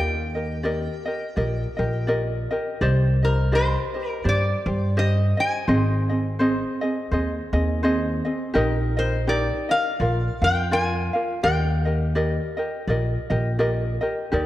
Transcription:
Already playing: upright bass D#2, ukulele G4 A#4 D5 D#5, resonator guitar played with a steel bar G5
0.35 ukulele G4 A#4 D#5
0.63 ukulele G4 A#4 D5 D#5
1.06 ukulele G4 A#4 D#5
1.36 upright bass A#1, ukulele G4 A#4 D5 D#5
1.77 upright bass A#1, ukulele G4 A#4 D#5
2.07 ukulele G4 A#4 D5 D#5
2.51 ukulele G4 A#4 D#5
2.81 upright bass C2, ukulele G4 C5 D5 D#5
3.23 ukulele G4 C5 D#5, resonator guitar played with a steel bar A#4
3.52 ukulele G4 C5 D5 D#5, resonator guitar played with a steel bar C5
3.94 ukulele G4 C5 D#5
4.09 resonator guitar played with a steel bar A#4
4.24 upright bass G2, ukulele G4 C5 D5
4.29 resonator guitar played with a steel bar D5
4.66 upright bass G2, ukulele G4 C5
4.97 ukulele G4 C5 D#5, resonator guitar played with a steel bar D#5
5.37 ukulele C5 D#5, resonator guitar played with a steel bar G#5
5.68 upright bass G#1, ukulele C4 G#4 C5 D#5
6.09 ukulele C4 G#4 D#5
6.39 ukulele C4 G#4 C5 D#5
6.81 ukulele C4 G#4 D#5
7.11 upright bass D#2, ukulele C4 G#4 C5 D#5
7.53 upright bass D#2, ukulele C4 G#4 D#5
7.83 ukulele C4 G#4 C5 D#5
8.25 ukulele C4 G#4 D#5
8.54 upright bass A#1, ukulele D#4 G4 A#4 D#5
8.97 ukulele D#4 A#4 D#5, resonator guitar played with a steel bar C5
9.27 ukulele D#4 G4 A#4, resonator guitar played with a steel bar D5
9.69 ukulele D#4 A#4 D#5, resonator guitar played with a steel bar F5
10.00 upright bass A#1, ukulele F4 A#4 D5 F5
10.42 upright bass F2, ukulele F4 A#4 F5, resonator guitar played with a steel bar G5
10.71 ukulele F4 A#4 D5 F5, resonator guitar played with a steel bar G#5
11.13 ukulele F4 A#4 F5
11.43 upright bass D#2, ukulele G4 A#4 D5 D#5, resonator guitar played with a steel bar G5
11.85 ukulele G4 A#4 D#5
12.15 ukulele G4 A#4 D5 D#5
12.57 ukulele G4 A#4 D#5
12.87 upright bass A#1, ukulele G4 A#4 D5 D#5
13.30 upright bass A#1, ukulele G4 A#4 D#5
13.59 ukulele G4 A#4 D5 D#5
14.01 ukulele G4 A#4 D#5
14.32 upright bass D#2, ukulele D#4 G4 A#4 D5

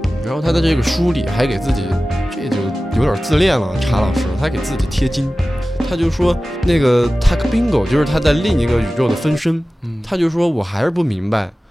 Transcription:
Already playing: synth keys G#3 C4 D#4 G4
0.04 fm bass F1, string section F3 G#3 C4 D#4, soft synth lead C5, kick, closed hi-hat
0.27 closed hi-hat
0.45 fm bass C2, synth keys G#3 C4 D#4 G4, soft synth lead D5, muted clean electric guitar stroke, closed hi-hat
0.67 clean electric guitar G#3 C4 D#4 F4, closed hi-hat
0.87 soft synth lead D#5, snare, closed hi-hat
1.10 closed hi-hat
1.27 fm bass F1, clean electric guitar G#3 C4 D#4 G#4, synth keys G#3 C4 D#4 A#4, soft synth lead F5, closed hi-hat
1.51 closed hi-hat
1.68 synth keys G#3 C4 D#4 G#4, kick, closed hi-hat
1.91 fm bass F1, closed hi-hat
2.10 fm bass F1, clean electric guitar G#3 C4 D#4 F4, closed hi-hat
2.32 closed hi-hat
2.51 soft synth lead F5, snare, closed hi-hat
2.72 synth keys G#3 C4 D#4 G4, closed hi-hat
2.92 fm bass F1, muted clean electric guitar stroke, closed hi-hat
3.14 clean electric guitar G#3 C4 D#4 G4, closed hi-hat
3.33 fm bass F1, string section F4, soft synth lead D5, kick, closed hi-hat
3.56 closed hi-hat
3.74 fm bass C2, synth keys G#3 C4 D#4 G4, muted clean electric guitar stroke, closed hi-hat
3.96 clean electric guitar G#3 C4 D#4 G4, closed hi-hat
4.16 snare, closed hi-hat
4.38 closed hi-hat
4.56 fm bass F1, synth keys G#3 C4 D#4 G4, clean electric guitar G#3 C4 D#4 F4, snare, closed hi-hat
4.80 kick, closed hi-hat
4.98 soft synth lead C5, kick, closed hi-hat
5.20 closed hi-hat
5.38 fm bass F1, clean electric guitar G#3 C4 D#4 F4, kick, closed hi-hat
5.63 closed hi-hat
5.80 snare, closed hi-hat
6.02 fm bass F1, closed hi-hat
6.21 fm bass D#1, synth keys A#3 F4 G4 D5, muted clean electric guitar stroke, closed hi-hat
6.43 clean electric guitar G#3 C4 D#4 F4, closed hi-hat
6.62 fm bass D#1, string section D#3 F4 G4 F5, kick, closed hi-hat
6.85 closed hi-hat
7.03 fm bass A#1, synth keys A#3 F4 G4 D5, soft synth lead D5, muted clean electric guitar stroke, closed hi-hat
7.25 clean electric guitar G3 D4 D#4 F4, closed hi-hat
7.44 snare, closed hi-hat
7.68 closed hi-hat
7.85 fm bass D#1, clean electric guitar G3 D4 D#4 F4, synth keys A#3 F4 C5 D5, soft synth lead C5, closed hi-hat
8.09 closed hi-hat
8.25 synth keys A#3 F4 A#4 D5, soft synth lead D5, kick, closed hi-hat
8.49 fm bass D#1, closed hi-hat
8.67 fm bass D#1, clean electric guitar G3 D4 D#4 F4, closed hi-hat
8.90 closed hi-hat
9.09 snare, closed hi-hat
9.30 synth keys A#3 F4 G4 D#5, closed hi-hat

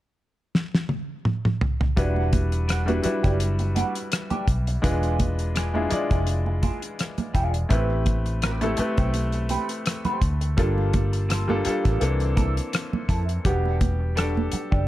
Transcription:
0.55 snare
0.75 snare
0.89 high tom
1.25 mid tom
1.45 mid tom
1.61 floor tom
1.81 floor tom
1.96 fingered electric bass E1, grand piano G3 D4 E4 F#4 B4, clean electric guitar G3 D4 F#4, kick, closed hi-hat, muted conga
2.16 muted conga
2.33 kick, closed hi-hat, high conga
2.52 muted clean electric guitar stroke, closed hi-hat
2.68 clean electric guitar G3 D4 F#4, cross-stick, closed hi-hat
2.86 grand piano G3 D4 E4 F#4 B4, closed hi-hat, muted conga, high conga
3.03 grand piano G3 D4 E4 F#4 B4, muted fingered electric bass stroke, muted clean electric guitar stroke, closed hi-hat, low conga
3.23 fingered electric bass F#1, clean electric guitar G3 D4 G4, kick, cross-stick, closed hi-hat
3.40 closed hi-hat
3.59 muted clean electric guitar stroke, closed hi-hat, muted conga
3.75 clean electric guitar G3 D4 F#4, closed hi-hat, high conga
3.95 muted clean electric guitar stroke, closed hi-hat
4.11 muted clean electric guitar stroke, cross-stick, closed hi-hat
4.30 clean electric guitar G3 D4 G4, closed hi-hat, high conga, low conga
4.47 fingered electric bass B1, muted clean electric guitar stroke, kick, closed hi-hat
4.67 muted clean electric guitar stroke, closed hi-hat
4.82 fingered electric bass E1, grand piano E3 G#3 D4 F4 B4, clean electric guitar D4 F4 G#4, kick, closed hi-hat, muted conga
5.03 closed hi-hat
5.19 kick, closed hi-hat, high conga
5.39 muted clean electric guitar stroke, closed hi-hat
5.55 clean electric guitar D4 F4 G#4, cross-stick, closed hi-hat, muted conga
5.74 grand piano G#3 D4 E4 F4 G#4, high conga
5.90 grand piano G#3 D4 E4 F4 D5, muted clean electric guitar stroke, muted fingered electric bass stroke, closed hi-hat, low conga
6.11 fingered electric bass F1, clean electric guitar D4 F4 G#4, kick, closed hi-hat
6.27 closed hi-hat
6.46 muted clean electric guitar stroke, muted conga
6.63 clean electric guitar D4 F4 G#4, kick, closed hi-hat, high conga
6.82 muted clean electric guitar stroke, closed hi-hat
6.99 cross-stick, closed hi-hat
7.18 muted clean electric guitar stroke, closed hi-hat, muted conga, high conga, low conga
7.34 fingered electric bass E1, clean electric guitar D4 F4 G#4, kick, closed hi-hat
7.54 muted clean electric guitar stroke, closed hi-hat
7.69 fingered electric bass A1, grand piano A3 C4 E4 G4 B4, clean electric guitar C4 G4 B4, kick, closed hi-hat, muted conga
7.90 muted conga
8.05 kick, closed hi-hat, high conga
8.26 muted clean electric guitar stroke, closed hi-hat
8.42 clean electric guitar C4 G4 B4, cross-stick, closed hi-hat, muted conga
8.61 grand piano A3 C4 E4 G4 A4, closed hi-hat, muted conga, high conga
8.77 grand piano A3 C4 E4 G4 B4, muted clean electric guitar stroke, muted fingered electric bass stroke, closed hi-hat, low conga
8.97 fingered electric bass B1, clean electric guitar C4 G4 C5, kick, closed hi-hat
9.14 closed hi-hat, muted conga
9.32 muted clean electric guitar stroke, closed hi-hat
9.49 clean electric guitar C4 G4 B4, closed hi-hat, high conga
9.69 muted clean electric guitar stroke, closed hi-hat
9.86 muted clean electric guitar stroke, cross-stick, closed hi-hat
10.05 clean electric guitar C4 G4 C5, closed hi-hat, high conga, low conga
10.22 fingered electric bass D2, muted clean electric guitar stroke, kick, closed hi-hat
10.41 muted clean electric guitar stroke, closed hi-hat
10.57 fingered electric bass G1, grand piano G3 A#3 D4 F4 A4, clean electric guitar A#3 F4 A4, kick, closed hi-hat, muted conga
10.78 muted conga
10.94 kick, closed hi-hat, high conga
11.13 muted clean electric guitar stroke, closed hi-hat
11.29 clean electric guitar A#3 F4 A4, cross-stick, closed hi-hat, muted conga
11.48 grand piano G3 A#3 D4 F4 A4, muted conga, high conga
11.65 grand piano G3 A#3 D4 F4 A4, muted clean electric guitar stroke, muted fingered electric bass stroke, closed hi-hat, low conga
11.84 fingered electric bass A1, clean electric guitar A#3 F4 A4, kick, cross-stick, closed hi-hat
12.00 fingered electric bass C2, grand piano E3 A#3 C4 D4 A4, closed hi-hat, muted conga
12.20 muted clean electric guitar stroke, closed hi-hat
12.36 clean electric guitar A#3 E4 A4, kick, closed hi-hat, high conga
12.56 muted clean electric guitar stroke, closed hi-hat
12.72 muted clean electric guitar stroke, cross-stick, closed hi-hat, muted conga
12.93 muted conga, high conga, low conga
13.08 fingered electric bass F2, clean electric guitar A#3 E4 A4, kick, closed hi-hat
13.28 muted clean electric guitar stroke, closed hi-hat
13.45 fingered electric bass E1, clean electric guitar G3 D4 F#4, grand piano G3 B3 D4 F#4 G4, kick, closed hi-hat, low conga
13.65 muted conga
13.81 kick, closed hi-hat, high conga
13.99 muted clean electric guitar stroke
14.16 clean electric guitar G3 D4 F#4, grand piano D4 A4, cross-stick, closed hi-hat
14.37 muted conga, high conga
14.52 muted clean electric guitar stroke, muted fingered electric bass stroke, closed hi-hat, low conga
14.71 fingered electric bass F#1, clean electric guitar G3 D4 G4, kick

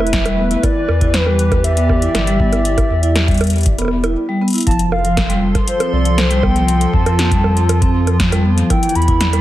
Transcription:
Already playing: sub bass E1, analog synth pad A3 E4 B4, soft synth lead E5
0.00 vibraphone E4, high bongo
0.07 closed hi-hat
0.13 kick, snare, closed hi-hat
0.26 vibraphone G3, closed hi-hat, high bongo
0.38 vibraphone B3
0.51 vibraphone E4, closed hi-hat
0.56 soft synth lead E5
0.63 analog synth pad E3, vibraphone E4, soft synth lead D5, kick, closed hi-hat, high bongo
0.89 sub bass E2, high bongo
0.97 analog synth pad G4
1.01 vibraphone E4, kick, closed hi-hat
1.14 soft synth lead B4, snare, closed hi-hat
1.26 vibraphone G3, high bongo
1.39 closed hi-hat
1.52 kick, closed hi-hat, high bongo
1.62 analog synth pad D5, soft synth lead E5, closed hi-hat
1.77 vibraphone B3, closed hi-hat
1.89 kick, high bongo
2.02 vibraphone E4, closed hi-hat
2.15 sub bass G1, snare, closed hi-hat, high bongo
2.27 vibraphone G3, closed hi-hat
2.40 vibraphone B3, kick
2.52 vibraphone E4, closed hi-hat, high bongo
2.65 vibraphone E4, closed hi-hat
2.78 kick, closed hi-hat, high bongo
2.90 sub bass E2
3.03 vibraphone E4, closed hi-hat
3.16 snare, closed hi-hat, high bongo
3.28 vibraphone G3, kick, closed hi-hat
3.31 closed hi-hat
3.34 closed hi-hat
3.38 closed hi-hat
3.41 closed hi-hat, high bongo
3.44 closed hi-hat
3.47 closed hi-hat
3.50 closed hi-hat
3.53 closed hi-hat
3.56 closed hi-hat
3.58 closed hi-hat
3.61 closed hi-hat
3.63 closed hi-hat
3.66 sub bass E1, kick, closed hi-hat
3.78 vibraphone B3, closed hi-hat, high bongo
3.82 high bongo
3.85 high bongo
3.88 high bongo
4.04 vibraphone E4, closed hi-hat, high bongo
4.29 vibraphone G3
4.42 vibraphone B3
4.48 closed hi-hat
4.50 closed hi-hat
4.53 vibraphone E4, closed hi-hat
4.55 closed hi-hat
4.58 closed hi-hat
4.60 closed hi-hat
4.63 closed hi-hat
4.67 sub bass F1, vibraphone F3, analog synth pad F3, soft synth lead A5, kick, closed hi-hat
4.71 closed hi-hat
4.79 analog synth pad F4 A4, closed hi-hat
4.92 soft synth lead F5, high bongo
4.96 analog synth pad C6
5.05 vibraphone F3, closed hi-hat
5.17 kick, snare, closed hi-hat, high bongo
5.30 vibraphone G3, closed hi-hat
5.55 kick, closed hi-hat, high bongo
5.68 soft synth lead C5, closed hi-hat
5.80 vibraphone C4, closed hi-hat, high bongo
5.93 sub bass C2, soft synth lead D5
6.05 vibraphone F3, closed hi-hat
6.18 soft synth lead C5, snare, closed hi-hat, high bongo
6.31 vibraphone G3, closed hi-hat
6.43 vibraphone B3, soft synth lead G5, kick, high bongo
6.56 vibraphone F3, closed hi-hat
6.68 vibraphone F3, closed hi-hat
6.81 closed hi-hat
6.94 sub bass F2, soft synth lead A5, kick
7.06 vibraphone F3, closed hi-hat, high bongo
7.19 snare, closed hi-hat
7.31 vibraphone G3, kick, closed hi-hat
7.44 high bongo
7.57 closed hi-hat
7.69 closed hi-hat, high bongo
7.82 vibraphone C4, kick, closed hi-hat
8.07 vibraphone F3, closed hi-hat, high bongo
8.20 kick, snare, closed hi-hat
8.32 vibraphone G3, closed hi-hat, high bongo
8.45 vibraphone B3
8.57 vibraphone F3, closed hi-hat
8.70 analog synth pad E3, vibraphone E4, soft synth lead G5, kick, closed hi-hat, high bongo
8.81 analog synth pad E4, closed hi-hat
8.89 closed hi-hat
8.95 sub bass E2, soft synth lead B5, closed hi-hat
9.02 closed hi-hat
9.08 vibraphone E4, kick, closed hi-hat
9.13 analog synth pad D5
9.21 snare, closed hi-hat
9.27 analog synth pad B4
9.33 vibraphone G3, closed hi-hat, high bongo

